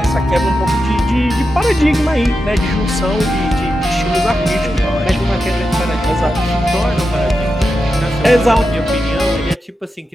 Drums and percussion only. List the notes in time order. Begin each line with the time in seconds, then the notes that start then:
0.04 kick, floor tom, tambourine
0.36 tambourine
0.67 snare, tambourine
0.99 kick, floor tom, tambourine
1.30 tambourine
1.62 tambourine
1.78 floor tom
1.93 snare, tambourine
2.25 kick, floor tom
2.57 kick, floor tom, tambourine
2.88 tambourine
3.20 snare, tambourine
3.51 kick, floor tom, tambourine
3.83 tambourine
4.15 tambourine
4.30 floor tom
4.46 snare, tambourine
4.78 kick, floor tom
5.09 kick, floor tom, tambourine
5.41 tambourine
5.72 snare, tambourine
6.04 floor tom, tambourine
6.35 floor tom, tambourine
6.67 tambourine
6.82 floor tom
6.98 snare, tambourine
7.30 kick, floor tom
7.62 kick, floor tom, tambourine
7.93 tambourine
8.25 snare, tambourine
8.56 kick, floor tom, tambourine
8.88 tambourine
9.20 tambourine
9.35 floor tom
9.51 snare, tambourine